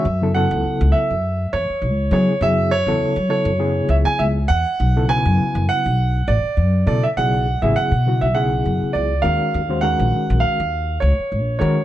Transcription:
X:1
M:4/4
L:1/16
Q:"Swing 16ths" 1/4=101
K:F#dor
V:1 name="Grand piano"
e2 f4 e4 c4 c2 | e2 c4 c4 e g e2 f2- | f2 g4 f4 =d4 d e | f3 e f3 e f4 =d2 ^e2- |
^e2 f4 e4 c4 c2 |]
V:2 name="Reed electric piano"
z [C,F,B,EA] [C,F,B,EA]4- [C,F,B,EA] z6 z [C,F,B,EG] z | [C,F,B,EG]2 z [C,F,B,EA]2 z [C,F,B,EA] z [C,F,B,EG]4- [C,F,B,EG] z3 | z [C,F,B,EA] [C,F,B,EB]4- [C,F,B,EB] z6 z [C,F,B,EA] z | [C,F,B,EG]2 z [C,F,B,EG]2 z [C,F,B,EF] z [C,F,B,EG]4- [C,F,B,EG] z [D,G,CF^A]2 |
z [D,G,CF^B] [D,G,CF^A]4- [D,G,CFA] z6 z [D,G,CFA] z |]
V:3 name="Upright bass" clef=bass
F,,3 C,, z C,, z F,,3 E,, z C,,2 F, z | F,,3 E,, z F,2 F,,3 C,, z C,,2 E,, z | B,,,3 F,, z F,, z B,,,3 A,,, z F,,2 B,, z | B,,,3 A,,, z B,,2 B,,,3 F,, z C,,2 D,, z |
D,,3 ^A,,, z A,,, z D,,3 C,, z A,,,2 D, z |]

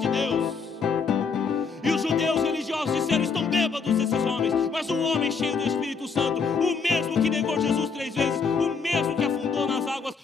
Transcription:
X:1
M:4/4
L:1/16
Q:"Swing 16ths" 1/4=118
K:C
V:1 name="Nylon-string guitar"
[E,CEG] z [E,CEG] z3 [E,CEG] z [G,B,DG] [B,G] [G,B,DG] [B,DG] z2 [G,B,G] z | [E,CEG] z [CEG] z3 [E,CEG] z [F,A,D] [A,D] [F,A,D] [A,D] z2 [F,A,] z | [E,CEG] z [CEG] [CEG] z2 [E,CE] z [B,DG] z [B,DG] [DG] [B,DG] z3 | [E,CEG] z [E,CEG] [CEG] z2 [E,CEG] z [F,A,D] z [F,A,DA] [A,DA] [F,A,DA] z3 |
[E,CEG] z [E,EG] [CEG] z2 [E,CEG] z [B,DG] z [B,DG] [DG] [B,DG] z3 |]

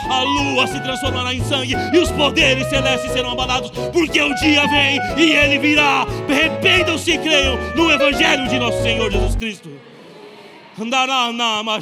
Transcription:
X:1
M:4/4
L:1/16
Q:"Swing" 1/4=178
K:Alyd
V:1 name="Clarinet"
a2 b2 g2 =g2 f6 z2 | z4 f2 d2 e2 A2 =c2 d2- | d8 z8 | e2 f2 g2 a2 g2 f2 e2 d2 |
c2 B2 A2 G2 F2 A2 c2 e2 | d2 z4 e2 =d4 e2 c2 | f4 d2 c4 B2 z4 |]
V:2 name="Steel-string acoustic guitar"
[F,CEA]2 z2 [F,CEA] z3 [F,CEA]2 z2 [F,CEA] z3 | [E,A,=CFA]2 z2 [E,A,CFA] z3 [E,A,CFA]2 z2 [E,A,CFA] z3 | [B,,C,F,B,DB]2 z2 [B,,C,F,B,DB] z3 [B,,C,F,B,DB]2 z2 [B,,C,F,B,DB] z3 | [E,G,CGB]2 z2 [E,G,CGB] z3 [E,G,CGB]2 z2 [E,G,CGB] z3 |
[E,G,CEA]2 z2 [E,G,CEA] z3 [E,G,CEA]2 z2 [E,G,CEA] z3 | [F,CEA]2 z2 [F,CEA] z3 [F,CEA]2 z2 [F,CEA] z3 | [B,,D,F,B,DA]2 z2 [B,,D,F,B,DA] z3 [B,,D,F,B,DA]2 z2 [B,,D,F,B,DA] z3 |]
V:3 name="Steel-string acoustic guitar"
[C,E,A,CF]2 z2 [C,E,A,CF] z [A,CF]2 [C,E,A,CF]2 z2 [C,E,A,CF] z3 | [=C,E,A,EF]2 z2 [C,E,A,EF] z [A,EF]2 [C,E,A,EF]2 z2 [C,E,A,EF] z3 | [B,,C,F,B,DB]2 z2 [B,,C,F,B,DB] z [F,B,DB]2 [B,,C,F,B,DB]2 z2 [B,,C,F,B,DB] z3 | [E,B,CG]2 z2 [E,B,CG] z [B,CG]2 [E,B,CG]2 z2 [E,B,CG] z3 |
[C,E,A,CG]2 z2 [C,E,A,CG] z [A,CG]2 [C,E,A,CG]2 z2 [C,E,A,CG] z3 | [C,E,A,CF]2 z2 [C,E,A,CF] z [A,CF]2 [C,E,A,CF]2 z2 [C,E,A,CF] z3 | [B,,F,A,DF]2 z2 [B,,F,A,DF] z [A,DF]2 [B,,F,A,DF]2 z2 [B,,F,A,DF] z3 |]
V:4 name="Upright bass" clef=bass
F,,4 A,,4 C,2 z2 F,,4 | A,,4 F,,4 E,,4 =C,,4 | B,,,2 z2 A,,,4 B,,,2 z2 C,,4 | E,,2 z2 F,,4 G,,4 E,,4 |
A,,4 C,4 A,,2 z2 G,,4 | F,,4 E,,4 D,,4 C,,2 z2 | B,,,4 A,,,4 G,,,4 F,,,4 |]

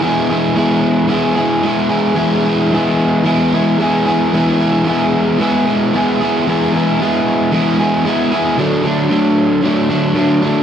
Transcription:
X:1
M:4/4
L:1/8
Q:1/4=113
K:Emix
V:1 name="Overdriven electric guitar"
[E,G,B,EG] [B,EG] [G,B,EG]2 [E,G,B,EG] [B,EG] [G,B,EG] [B,EG] | [E,G,B,EG] [B,EG] [G,B,EG]2 [E,G,B,EG] [B,EG] [G,B,EG] [B,EG] | [E,G,B,EG] [B,EG] [G,B,EG]2 [E,G,B,EG] [B,EG] [G,B,EG] [B,EG] | [E,G,B,EG] [B,EG] [G,B,EG]2 [E,G,B,EG] [B,EG] [G,B,EG] [B,EG] |
[D,F,A,D] [F,A,D] [D,F,A,D]2 [D,F,A,D] [F,A,D] [D,F,A,D] [F,A,D] |]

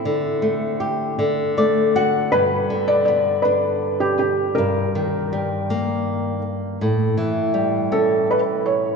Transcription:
X:1
M:6/8
L:1/16
Q:3/8=54
K:Dmix
V:1 name="Felt piano"
A8- A2 z2 | B3 d d2 B3 G G2 | _B8- B2 z2 | z6 A2 B2 ^c2 |]
V:2 name="Nylon-string guitar" clef=bass
D,2 A,2 G2 D,2 [A,d]2 [Ff]2 | G,,2 D,2 B,2 D6 | G,,2 _E,2 G,2 _B,6 | A,,2 E,2 G,2 ^C6 |]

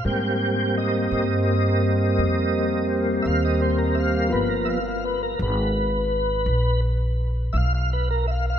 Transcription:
X:1
M:12/8
L:1/16
Q:3/8=56
K:Ablyd
V:1 name="Tonewheel organ"
g4 e12 z2 [=ef] _e c B [=ef] f | =B ^A [=ef] f B A B8 z4 [ef] f B A [ef] f |]
V:2 name="Tonewheel organ"
[G,B,C]24 | [F,^A,=B,]2 z16 z6 |]
V:3 name="Upright bass" clef=bass
A,,6 G,,6 F,,6 E,,6 | G,,,6 A,,,6 ^A,,,6 =B,,,6 |]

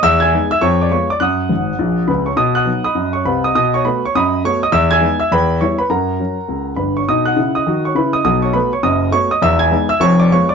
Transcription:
X:1
M:4/4
L:1/8
Q:"Swing" 1/4=205
K:B
V:1 name="Grand piano"
[ee'] [ge'g']2 [ee'] [cc'] [=d=d'] [cc'] [dd'] | [fd'f']6 [Bb] [cc'] | [dd'] [fd'f']2 [dbd']2 [cc'] [Bb] [dd'] | [dd'] [cc'] [Bb] [cc'] [dbd']2 [cc'] [dd'] |
[ee'] [ge'g']2 [ee'] [B=gb]2 [cc'] [Bb] | [Afa]6 [Bb] [cc'] | [dd'] [ff']2 [dd']2 [cc'] [Bb] [dd'] | [dd'] [cc'] [Bb] [cc'] [dd']2 [cc'] [dd'] |
[ee'] [gg']2 [ee'] [cc'] [=d=d'] [cc'] [dd'] |]
V:2 name="Grand piano" clef=bass
E,,2 [G,B,D]2 =F,,2 [_A,_C=F]2 | F,,2 [G,,,G,,]2 [A,,,A,,]2 [C,,C,]2 | B,,2 [F,B,D]2 F,,2 [=C,,=C,]2 | B,,2 [=A,B,F]2 F,,2 [A,B,F]2 |
E,,2 [G,B,D]2 E,,2 [=G,B,E]2 | F,,2 [F,C]2 C,,2 [=G,,,=G,,]2 | [B,,D]2 [C,E]2 [D,F]2 [C,E]2 | [B,,,B,,]2 [=A,B,F]2 [F,,,F,,]2 [A,B,F]2 |
[E,,,E,,]2 [G,B,D]2 [=F,,,=F,,]2 [_A,_C=F]2 |]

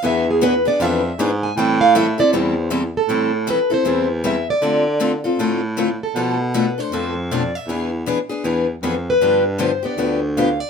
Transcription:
X:1
M:4/4
L:1/16
Q:"Swing" 1/4=157
K:Am
V:1 name="Steel-string acoustic guitar"
e2 ^G2 B2 d2 e4 z2 ^g2 | g2 f2 e2 d2 c4 z2 A2- | A2 z2 B2 c4 z2 e2 d2- | d4 z8 z2 A2- |
A2 z2 B2 c4 z2 d2 e2- | e4 z8 z2 B2- | B2 z2 c2 d4 z2 f2 d2 |]
V:2 name="Steel-string acoustic guitar"
[E,B,D^G]2 z2 [E,B,DG] z [B,DG]2 [E,B,DG]2 z2 [E,B,DG] z3 | [E,G,CEA]2 z2 [E,G,CEA] z [CEA]2 [E,G,CEA]2 z2 [E,G,CEA] z3 | [E,G,CEA]2 z2 [E,G,CEA] z [CEA]2 [E,G,CEA]2 z2 [E,G,CEA] z3 | [D,A,CFA]2 z2 [D,A,CFA] z [CFA]2 [D,A,CFA]2 z2 [D,A,CFA] z3 |
[B,,F,A,DA]2 z2 [B,,F,A,DA] z [A,DA]2 [B,,F,A,DA]2 z2 [B,,F,A,DA] z3 | [E,B,D^G]2 z2 [E,B,DG] z [B,DG]2 [E,B,DG]2 z2 [E,B,DG] z3 | [D,F,B,DG]2 z2 [D,F,B,DG] z [B,DG]2 [D,F,B,DG]2 z2 [D,F,B,DG] z3 |]
V:3 name="Baritone saxophone" clef=bass
E,,8 F,,4 ^G,,4 | A,,8 E,,8 | A,,6 z2 E,,8 | D,8 A,,8 |
B,,8 F,,8 | E,,6 z2 E,,4 F,,4 | G,,8 D,,8 |]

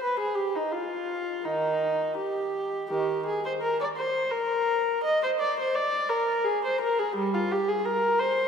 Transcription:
X:1
M:4/4
L:1/16
Q:1/4=85
K:Cm
V:1 name="Viola"
=B A G E F4 [E,E]4 G4 | [E,G]2 A c B d c2 B4 e c d c | d2 B2 A c B A G, F G A B2 c2 |]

